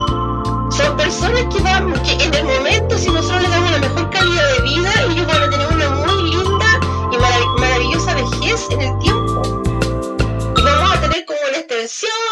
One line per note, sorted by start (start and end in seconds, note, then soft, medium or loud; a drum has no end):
0.00 0.11 A#3 soft
0.00 0.08 D4 soft
0.00 0.10 F4 soft
0.00 1.39 C6 medium
0.06 0.38 A#1 medium
0.06 0.83 A3 medium
0.06 2.29 C4 medium
0.06 0.83 C4 medium
0.06 2.29 D4 medium
0.06 2.30 F4 medium
0.06 kick medium
0.06 closed hi-hat medium
0.11 0.85 F4 medium
0.11 2.31 A4 medium
0.11 0.84 A4 medium
0.45 1.06 A#1 medium
0.45 closed hi-hat medium
0.83 1.41 A#2 medium
0.83 1.42 D3 medium
0.83 1.42 A3 medium
0.83 1.42 C4 medium
0.83 1.41 F4 loud
0.83 1.40 A4 medium
0.83 cross-stick medium
0.83 closed hi-hat medium
1.20 1.51 C2 medium
1.20 closed hi-hat soft
1.41 1.95 C4 soft
1.41 1.96 F4 medium
1.41 1.96 A4 medium
1.45 1.94 A3 soft
1.59 1.89 D2 medium
1.59 kick medium
1.59 closed hi-hat medium
1.95 2.56 C2 medium
1.95 2.54 A3 medium
1.95 2.54 C4 medium
1.95 2.55 F4 medium
1.95 2.53 A4 medium
1.95 cross-stick medium
1.95 closed hi-hat soft
2.33 2.53 A4 soft
2.33 2.53 D5 medium
2.33 cross-stick medium
2.33 closed hi-hat medium
2.54 3.09 C4 medium
2.54 3.10 F4 medium
2.54 2.71 G4 medium
2.54 3.09 A4 medium
2.54 2.70 C5 medium
2.58 3.08 A3 medium
2.71 3.01 F1 medium
2.71 2.90 F4 medium
2.71 2.91 A#4 medium
2.71 closed hi-hat medium
2.91 3.28 C4 medium
2.91 3.08 F4 medium
3.05 3.38 G1 medium
3.05 3.84 F3 medium
3.05 5.66 A#3 medium
3.05 5.67 D4 medium
3.05 5.67 F4 medium
3.05 4.24 D6 loud
3.05 kick medium
3.05 closed hi-hat medium
3.10 3.84 A#3 soft
3.10 3.84 D4 medium
3.10 5.68 A4 medium
3.10 3.84 A#4 medium
3.45 4.06 G1 medium
3.45 closed hi-hat medium
3.83 4.42 G2 medium
3.83 4.42 D3 medium
3.83 4.42 F3 medium
3.83 4.43 A#3 medium
3.83 4.42 D4 medium
3.83 4.41 A#4 medium
3.83 cross-stick medium
3.83 closed hi-hat medium
4.20 4.51 A1 loud
4.20 5.36 F6 loud
4.20 cross-stick medium
4.20 closed hi-hat soft
4.42 4.94 F3 soft
4.42 4.95 A#3 soft
4.42 4.96 D4 soft
4.42 4.96 A#4 medium
4.58 4.89 A#1 medium
4.58 kick medium
4.58 closed hi-hat medium
4.95 5.26 A1 medium
4.95 5.54 F3 medium
4.95 5.54 A#3 medium
4.95 5.53 D4 medium
4.95 5.51 A#4 medium
4.95 cross-stick medium
4.95 closed hi-hat medium
5.33 5.63 G1 medium
5.33 6.11 E6 medium
5.33 cross-stick medium
5.33 closed hi-hat medium
5.52 5.68 F3 soft
5.52 5.70 A#3 soft
5.52 5.71 D4 medium
5.52 5.70 A#4 medium
5.68 6.01 F1 medium
5.68 6.81 F3 medium
5.68 6.82 G3 medium
5.68 7.53 C4 medium
5.68 6.83 C4 medium
5.68 7.54 E4 medium
5.68 6.84 E4 medium
5.68 7.55 G4 medium
5.68 6.84 A4 medium
5.68 kick loud
5.68 closed hi-hat medium
5.73 7.56 A4 medium
6.07 6.38 F1 medium
6.07 6.47 D6 medium
6.07 closed hi-hat medium
6.44 7.05 F1 medium
6.44 7.17 C6 medium
6.44 closed hi-hat medium
6.82 7.41 F3 medium
6.82 7.41 G3 medium
6.82 7.42 C4 medium
6.82 7.42 E4 medium
6.82 7.39 A4 medium
6.82 cross-stick loud
6.82 closed hi-hat medium
7.20 7.50 G1 medium
7.20 7.42 C6 medium
7.20 kick medium
7.20 closed hi-hat soft
7.41 7.59 C4 soft
7.41 7.59 E4 soft
7.41 7.58 A4 medium
7.41 8.50 D6 medium
7.56 7.88 C2 medium
7.56 7.96 C3 medium
7.56 7.93 E3 medium
7.56 7.96 A#3 medium
7.56 9.04 D4 medium
7.56 7.96 D4 medium
7.56 9.05 E4 medium
7.56 9.06 G4 medium
7.56 kick medium
7.56 closed hi-hat medium
7.60 7.97 G4 medium
7.60 9.07 A#4 medium
7.94 8.55 A#1 medium
7.94 8.53 E3 soft
7.94 8.55 A#3 medium
7.94 8.55 D4 medium
7.94 cross-stick medium
7.94 closed hi-hat medium
7.99 8.52 G4 medium
8.32 cross-stick medium
8.32 closed hi-hat medium
8.54 9.07 A#3 medium
8.54 9.08 D4 medium
8.54 9.08 G4 medium
8.70 9.00 G1 medium
8.70 closed hi-hat medium
9.05 9.54 A1 medium
9.05 9.66 G3 medium
9.05 11.13 C4 medium
9.05 9.67 C4 medium
9.05 11.13 E4 medium
9.05 11.13 G4 medium
9.05 10.63 D6 medium
9.05 kick loud
9.05 closed hi-hat medium
9.05 shaker medium
9.10 9.67 E4 medium
9.10 11.13 A4 medium
9.10 9.65 C5 medium
9.28 shaker medium
9.44 closed hi-hat medium
9.44 shaker medium
9.65 9.96 A#1 medium
9.65 10.21 E4 soft
9.65 10.21 C5 soft
9.65 kick medium
9.65 shaker medium
9.69 10.19 G3 soft
9.69 10.20 C4 medium
9.82 cross-stick loud
9.82 closed hi-hat medium
9.82 shaker medium
10.02 shaker medium
10.19 10.50 A1 loud
10.19 10.93 G3 medium
10.19 10.95 C4 medium
10.19 10.96 E4 medium
10.19 kick medium
10.19 cross-stick loud
10.19 closed hi-hat medium
10.19 shaker soft
10.23 10.97 C5 medium
10.40 shaker medium
10.56 10.88 E2 medium
10.56 11.13 E6 medium
10.56 kick medium
10.56 closed hi-hat medium
10.56 shaker medium
10.78 shaker medium
10.94 11.13 C2 medium
10.94 11.13 G3 medium
10.94 11.13 C4 medium
10.94 11.13 E4 medium
10.94 11.13 C5 medium
10.94 cross-stick medium
10.94 closed hi-hat medium
10.94 shaker medium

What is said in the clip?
Son personas que van, que en el momento, si nosotros les damos la mejor calidad de vida, ellos van a tener una muy linda y marav- maravillosa vejez en el tiempo. Y vamos a tener como una extensión